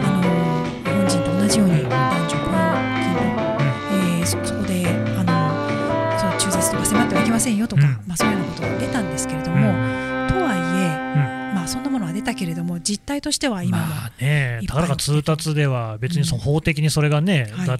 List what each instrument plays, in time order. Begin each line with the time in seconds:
Already playing: upright bass C2
0.01 baritone saxophone D3, tenor saxophone D4, high conga, high timbale, short guiro, maracas
0.22 baritone saxophone B2, grand piano E3 G3 B3 D4, tenor saxophone B3, high bongo, high conga, high timbale, long guiro, claves, maracas
0.44 high conga, maracas
0.64 high bongo, high conga, high timbale, short guiro, maracas
0.85 upright bass A1, baritone saxophone C#3, grand piano E3 G3 B3 D4, tenor saxophone C#4, high bongo, high conga, high timbale, short guiro, claves, maracas
1.06 high bongo, high conga, high timbale, long guiro, maracas
1.28 high bongo, high conga, high timbale, maracas
1.37 grand piano E3 G3 B3 C#4
1.48 upright bass D2, high bongo, low bongo, high conga, low timbale, short guiro, claves, maracas
1.69 high bongo, high conga, low timbale, short guiro, maracas
1.85 low bongo
1.90 baritone saxophone C3, grand piano F3 A3 C4 E4, tenor saxophone C4, high bongo, high conga, high timbale, long guiro, maracas
2.11 baritone saxophone D3, tenor saxophone D4, high conga, maracas
2.32 high bongo, high conga, high timbale, short guiro, claves, maracas
2.42 grand piano F3 A3 C4 E4
2.53 upright bass A1, baritone saxophone E3, tenor saxophone E4, high conga, short guiro, maracas
2.73 baritone saxophone C3, tenor saxophone C4, high bongo, high conga, high timbale, long guiro, maracas
2.95 grand piano F3 A3 C4 E4, high conga, high timbale, claves, maracas
3.15 upright bass G1, baritone saxophone B2, tenor saxophone B3, high bongo, low bongo, high conga, low timbale, short guiro, maracas
3.37 baritone saxophone A2, grand piano F3 A3 C4 E4, tenor saxophone A3, high conga, high timbale, short guiro, maracas
3.58 baritone saxophone D3, tenor saxophone D4, high bongo, high conga, high timbale, long guiro, claves, maracas
3.80 high conga, maracas
3.90 grand piano F3 A3 C4 D4
4.01 high bongo, high conga, high timbale, short guiro, maracas
4.22 upright bass G2, high bongo, high conga, high timbale, short guiro, claves, maracas
4.32 grand piano F3 A3 C4 D4
4.43 high bongo, high conga, long guiro, maracas
4.64 high bongo, high conga, high timbale, maracas
4.84 upright bass A2, grand piano F3 A3 C4 D4, high bongo, low bongo, high conga, high timbale, short guiro, claves, maracas
5.06 high bongo, high conga, high timbale, short guiro, maracas
5.27 baritone saxophone C3, grand piano E3 G3 B3 D4, tenor saxophone C4, high bongo, high conga, high timbale, long guiro, maracas
5.48 baritone saxophone D3, tenor saxophone D4, high conga, maracas
5.68 high bongo, high conga, high timbale, short guiro, claves, maracas
5.79 grand piano E3 G3 B3 D4
5.89 upright bass A2, baritone saxophone E3, tenor saxophone E4, high conga, short guiro, maracas
6.11 high bongo, high conga, high timbale, long guiro, maracas
6.31 baritone saxophone D3, grand piano E3 G3 B3 D4, tenor saxophone D4, high conga, high timbale, claves, maracas
6.52 upright bass G2, baritone saxophone E3, tenor saxophone E4, high bongo, low bongo, high conga, low timbale, short guiro, maracas
6.73 baritone saxophone D3, grand piano E3 G3 B3 D4, tenor saxophone D4, high conga, high timbale, short guiro, maracas
6.94 upright bass G1, baritone saxophone D3, grand piano F3 G3 C4, tenor saxophone D4, high bongo, high conga, high timbale, long guiro, claves, maracas
7.15 upright bass G1, baritone saxophone D3, grand piano F3 G3 C4, tenor saxophone D4, high bongo, high conga, high timbale, long guiro, claves, maracas
8.20 upright bass G1, baritone saxophone D3, grand piano F3 G3 C4, tenor saxophone D4, high bongo, high conga, high timbale, long guiro, claves, maracas
8.60 upright bass C2, baritone saxophone C3, grand piano E3 G3 B4, tenor saxophone C4, low bongo, low conga, low timbale, long guiro, claves, maracas
8.64 grand piano D4